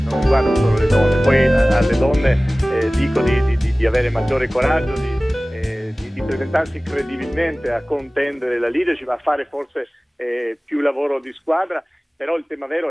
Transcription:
Already playing: D2
0.10 A3 D4 G4 C5 F#5, ride
0.22 B1 G4, ride
0.45 F#3 B3 E4 A4 D5, muted upright bass stroke
0.55 A1, hi-hat pedal, ride
0.68 F#1
0.77 D1 A4, ride
0.89 G1 F#3 B3 E4 A4 B4 D5, hi-hat pedal, ride
1.12 ride
1.24 F#1 G3 C4 F#4 B4 C5 E5, ride
1.57 A1, hi-hat pedal
1.70 snare
1.81 snare
1.91 B1 F#3 B3 E4 A4 D5, snare
2.14 muted upright bass stroke, kick, crash
2.25 C2
2.48 snare
2.59 E2 G4, hi-hat pedal, ride
2.81 E4, ride
2.93 D2, hi-hat pedal, ride
3.15 F#3 B3 E4 F#4 A4 D5, ride
3.26 C2 G4, ride
3.61 B1, hi-hat pedal, ride
3.94 A1, ride
4.16 A3 D4 G4 C5 F#5
4.28 G1, ride
4.50 muted upright bass stroke, snare
4.61 B1 F#3 B3 E4 A4 B4 D5, hi-hat pedal, ride
4.83 G4, kick
4.96 C2, hi-hat pedal, ride
5.17 A4, kick
5.29 E2, ride
5.34 B4
5.63 A2, hi-hat pedal, ride
5.98 G2, snare, ride
6.19 E3 A3 D4 G4 C5, kick
6.31 F#2, ride
6.65 E2, hi-hat pedal, ride
6.86 F#4, snare, ride
6.98 D#2, hi-hat pedal, ride
7.20 F#3 B3 E4 A4 D5, snare
7.32 D2, ride
7.57 B4
7.65 A1, hi-hat pedal, ride
7.91 F#4
7.99 B1, ride
8.21 F#3 B3 E4 A4 D5
8.33 D2, ride
8.57 B4
8.66 C2, hi-hat pedal, ride
8.89 D5, ride
9.00 B1, hi-hat pedal, ride
9.22 F#3 B3 E4 A4 D5 E5, ride
9.34 F#2, ride
9.58 B4
9.67 E2, hi-hat pedal, ride
9.90 ride
10.01 D2
10.24 E3 A3 D4 G4 C5, snare

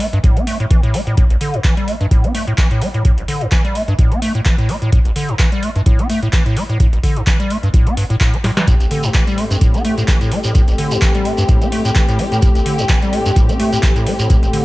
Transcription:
0.00 A3, open hi-hat
0.13 G2, closed hi-hat
0.24 A2, kick, closed hi-hat
0.37 C4, closed hi-hat
0.47 A3, open hi-hat
0.60 A2, closed hi-hat
0.71 E3, kick, closed hi-hat
0.83 A2, closed hi-hat
0.94 A3, open hi-hat
1.07 A2, closed hi-hat
1.17 A2, kick, closed hi-hat
1.30 A1, closed hi-hat
1.41 D3, open hi-hat
1.54 G2, closed hi-hat
1.64 E3, kick, clap, closed hi-hat
1.77 G3, closed hi-hat
1.88 A3, open hi-hat
2.01 G2, closed hi-hat
2.11 A2, kick, closed hi-hat
2.24 C4, closed hi-hat
2.35 A3, open hi-hat
2.47 A2, closed hi-hat
2.58 E3, kick, clap, closed hi-hat
2.71 A2, closed hi-hat
2.82 A3, open hi-hat
2.94 A2, closed hi-hat
3.05 A2, kick, closed hi-hat
3.18 A1, closed hi-hat
3.28 D3, open hi-hat
3.41 G2, closed hi-hat
3.52 E3, kick, clap, closed hi-hat
3.65 G3, closed hi-hat
3.75 A3, open hi-hat
3.88 G2, closed hi-hat
3.99 A2, kick, closed hi-hat
4.12 C4, closed hi-hat
4.22 A3, open hi-hat
4.35 A2, closed hi-hat
4.45 E3, kick, clap, closed hi-hat
4.58 A2, closed hi-hat
4.69 A3, open hi-hat
4.82 A2, closed hi-hat
4.92 A2, kick, closed hi-hat
5.05 A1, closed hi-hat
5.16 D3, open hi-hat
5.29 G2, closed hi-hat
5.39 E3, kick, clap, closed hi-hat
5.52 G3, closed hi-hat
5.63 A3, open hi-hat
5.76 G2, closed hi-hat
5.86 A2, kick, closed hi-hat
5.99 C4, closed hi-hat
6.10 A3, open hi-hat
6.23 A2, closed hi-hat
6.33 E3, kick, clap, closed hi-hat
6.46 A2, closed hi-hat
6.57 A3, open hi-hat
6.69 A2, closed hi-hat
6.80 A2, kick, closed hi-hat
6.93 A1, closed hi-hat
7.03 D3, kick, open hi-hat
7.16 G2, closed hi-hat
7.27 E3, kick, clap, closed hi-hat
7.40 G3, closed hi-hat
7.50 A3, open hi-hat
7.63 G2, closed hi-hat
7.74 A2, kick, closed hi-hat
7.87 C4, closed hi-hat
7.97 G2, open hi-hat
8.10 A2, closed hi-hat
8.21 A2, kick, clap, closed hi-hat
8.34 A3, closed hi-hat
8.44 A2, snare, open hi-hat
8.57 E3, snare, closed hi-hat
8.67 A2 A3 C4 G4, kick, closed hi-hat, shekere
8.80 A1, closed hi-hat, shekere
8.91 D3, open hi-hat
9.03 G2, closed hi-hat, shekere
9.14 E3, kick, clap, closed hi-hat, shekere
9.27 G3, closed hi-hat, shekere
9.38 A3, open hi-hat
9.51 G2, closed hi-hat, shekere
9.61 A2, kick, closed hi-hat, shekere
9.74 C4, closed hi-hat, shekere
9.85 A3, open hi-hat
9.98 A2, closed hi-hat, shekere
10.08 E3, kick, clap, closed hi-hat, shekere
10.21 A2, closed hi-hat, shekere
10.32 A3, open hi-hat
10.44 A2, closed hi-hat, shekere
10.55 A2, kick, closed hi-hat, shekere
10.68 A1, closed hi-hat, shekere
10.78 D3, open hi-hat
10.91 G2, closed hi-hat, shekere
11.02 E3, kick, clap, closed hi-hat, shekere
11.15 G3, closed hi-hat, shekere
11.25 A3, open hi-hat
11.38 G2, closed hi-hat, shekere
11.48 A2, kick, closed hi-hat, shekere
11.61 C4, closed hi-hat, shekere
11.72 A3, open hi-hat
11.85 A2, closed hi-hat, shekere
11.96 E3, kick, clap, closed hi-hat, shekere
12.09 A2, closed hi-hat, shekere
12.19 A3, open hi-hat
12.32 A2, closed hi-hat, shekere
12.42 A2, kick, closed hi-hat, shekere
12.55 A1, closed hi-hat, shekere
12.66 D3, open hi-hat
12.79 G2, closed hi-hat, shekere
12.89 E3, kick, clap, closed hi-hat, shekere
13.02 G3, closed hi-hat, shekere
13.13 A3, open hi-hat
13.26 G2, closed hi-hat, shekere
13.36 A2, kick, closed hi-hat, shekere
13.49 C4, closed hi-hat, shekere
13.60 A3, open hi-hat
13.72 A2, closed hi-hat, shekere
13.83 E3, kick, clap, closed hi-hat, shekere
13.96 A2, closed hi-hat, shekere
14.06 A3, open hi-hat
14.19 A2, closed hi-hat, shekere
14.30 kick, closed hi-hat, shekere
14.43 A1, closed hi-hat, shekere
14.53 D3, open hi-hat

